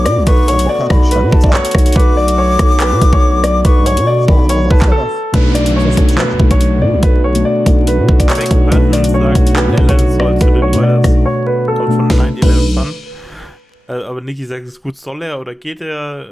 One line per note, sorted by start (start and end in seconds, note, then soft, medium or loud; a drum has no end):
0.00 1.92 D3 medium
0.00 5.17 A3 medium
0.00 1.92 B3 medium
0.00 5.17 F#4 medium
0.00 0.23 D6 loud
0.06 0.18 B2 loud
0.06 0.23 D5 medium
0.06 cross-stick medium
0.06 closed hi-hat medium
0.17 0.26 B1 loud
0.27 0.67 B1 loud
0.27 0.44 B4 medium
0.27 0.86 C#6 loud
0.27 kick loud
0.27 closed hi-hat medium
0.48 0.65 C#5 medium
0.48 closed hi-hat medium
0.59 closed hi-hat medium
0.69 1.09 D5 medium
0.90 1.24 B1 loud
0.90 1.30 B5 medium
0.90 kick medium
0.90 cross-stick loud
1.11 1.42 B4 medium
1.11 closed hi-hat medium
1.23 1.32 B2 loud
1.32 1.53 B1 loud
1.32 1.52 A5 medium
1.32 kick loud
1.43 1.52 D5 medium
1.43 kick loud
1.54 1.93 C#5 medium
1.54 clap loud
1.65 closed hi-hat medium
1.71 1.95 B1 loud
1.71 kick loud
1.71 cross-stick medium
1.71 closed hi-hat medium
1.78 closed hi-hat medium
1.86 closed hi-hat medium
1.93 2.57 B1 loud
1.93 5.17 D3 medium
1.93 5.17 B3 medium
1.93 2.13 B4 medium
1.93 3.61 D6 loud
1.93 kick loud
1.93 closed hi-hat medium
2.00 closed hi-hat soft
2.17 2.34 D5 medium
2.28 closed hi-hat medium
2.38 2.78 C#5 medium
2.59 2.93 B1 loud
2.59 kick medium
2.59 cross-stick loud
2.59 closed hi-hat medium
2.80 3.11 B4 medium
2.80 clap loud
2.80 closed hi-hat medium
2.92 3.01 B2 loud
3.01 3.12 B1 loud
3.01 kick loud
3.01 closed hi-hat medium
3.13 3.63 B1 loud
3.13 3.42 C#5 medium
3.13 kick medium
3.44 3.61 D5 medium
3.44 cross-stick medium
3.44 closed hi-hat medium
3.65 3.99 B1 loud
3.65 3.82 B4 medium
3.65 4.24 C#6 loud
3.65 kick loud
3.65 closed hi-hat medium
3.86 4.03 C#5 medium
3.86 closed hi-hat medium
3.97 4.27 B2 loud
3.97 closed hi-hat medium
4.07 4.47 D5 medium
4.28 4.69 B1 loud
4.28 4.68 B5 medium
4.28 kick loud
4.49 4.66 C#5 medium
4.49 closed hi-hat medium
4.70 4.81 B1 loud
4.70 4.87 B4 medium
4.70 4.91 A5 medium
4.70 kick loud
4.82 4.92 B1 loud
4.82 kick loud
4.82 clap medium
4.92 5.31 A4 medium
5.32 5.95 B1 loud
5.32 5.75 B2 loud
5.32 12.06 D3 medium
5.32 12.06 A3 medium
5.32 5.76 A3 medium
5.32 12.06 B3 medium
5.32 5.77 D4 loud
5.32 12.06 F#4 medium
5.32 5.51 B4 medium
5.32 kick loud
5.32 closed hi-hat medium
5.32 downlifter medium
5.55 5.72 D5 medium
5.55 closed hi-hat medium
5.66 closed hi-hat medium
5.76 6.16 C#5 medium
5.96 6.17 B1 loud
5.96 6.25 B2 medium
5.96 6.26 A3 medium
5.96 6.27 D4 medium
5.96 kick medium
5.96 closed hi-hat medium
6.09 closed hi-hat medium
6.18 6.49 B4 medium
6.18 clap loud
6.38 6.83 B1 loud
6.38 6.96 B2 medium
6.38 6.96 A3 medium
6.38 6.97 D4 medium
6.38 kick medium
6.51 6.80 C#5 medium
6.51 kick medium
6.51 closed hi-hat medium
6.61 closed hi-hat medium
6.82 6.94 B2 loud
6.82 6.99 D5 medium
6.93 7.02 B1 loud
7.03 7.43 B1 loud
7.03 7.20 B4 medium
7.03 kick loud
7.03 closed hi-hat medium
7.24 7.41 C#5 medium
7.34 7.56 B2 medium
7.34 7.56 A3 medium
7.34 7.57 D4 medium
7.34 closed hi-hat medium
7.45 7.85 D5 medium
7.65 8.00 B1 loud
7.65 8.22 B2 medium
7.65 8.23 A3 medium
7.65 8.24 D4 medium
7.65 kick medium
7.65 closed hi-hat medium
7.87 8.18 B4 medium
7.87 closed hi-hat medium
7.99 8.08 B2 loud
8.08 8.29 B1 loud
8.08 kick medium
8.19 8.28 D5 medium
8.19 kick medium
8.19 closed hi-hat medium
8.30 8.69 C#5 medium
8.30 clap loud
8.30 closed hi-hat medium
8.35 closed hi-hat medium
8.41 closed hi-hat medium
8.46 8.65 B2 medium
8.46 closed hi-hat medium
8.51 8.71 B1 loud
8.51 8.65 A3 medium
8.51 8.66 D4 medium
8.51 kick loud
8.51 closed hi-hat medium
8.70 9.33 B1 loud
8.70 9.13 B2 loud
8.70 9.14 A3 medium
8.70 9.15 D4 loud
8.70 8.89 B4 medium
8.70 kick loud
8.70 closed hi-hat medium
8.93 9.10 D5 medium
8.93 closed hi-hat medium
9.04 closed hi-hat medium
9.14 9.54 C#5 medium
9.34 9.69 B1 loud
9.34 9.63 B2 medium
9.34 9.64 A3 medium
9.34 9.65 D4 medium
9.34 kick loud
9.34 closed hi-hat medium
9.47 closed hi-hat medium
9.56 9.87 B4 medium
9.56 clap loud
9.68 9.77 B2 loud
9.76 9.88 B1 loud
9.76 10.34 B2 medium
9.76 10.34 A3 medium
9.76 10.35 D4 medium
9.76 kick medium
9.89 10.39 B1 loud
9.89 10.18 C#5 medium
9.89 kick medium
9.89 closed hi-hat medium
9.99 closed hi-hat medium
10.20 10.37 D5 medium
10.20 cross-stick medium
10.41 10.75 B1 loud
10.41 10.58 B4 medium
10.41 kick loud
10.41 closed hi-hat medium
10.62 10.79 C#5 medium
10.72 10.94 B2 medium
10.72 11.03 B2 medium
10.72 10.94 A3 medium
10.72 10.95 D4 medium
10.72 closed hi-hat medium
10.83 11.23 D5 medium
11.03 11.25 B1 loud
11.03 11.61 B2 medium
11.03 11.61 A3 medium
11.03 11.62 D4 medium
11.03 kick loud
11.03 cross-stick loud
11.03 closed hi-hat medium
11.25 11.43 C#5 medium
11.46 11.64 B4 medium
11.68 12.07 A4 medium
11.87 12.03 B2 medium
11.87 12.03 A3 medium
11.87 12.04 D4 medium
12.10 12.22 B1 loud
12.10 12.22 B2 medium
12.10 12.30 D3 medium
12.10 12.30 A3 medium
12.10 12.22 A3 medium
12.10 12.30 B3 medium
12.10 12.22 D4 medium
12.10 12.30 F#4 medium
12.10 12.22 B4 medium
12.10 kick loud
12.10 snare medium
12.42 12.82 B1 loud
12.42 12.62 B2 medium
12.42 12.62 A3 medium
12.42 12.62 D4 loud
12.42 12.62 B4 medium
12.42 kick loud
12.42 crash medium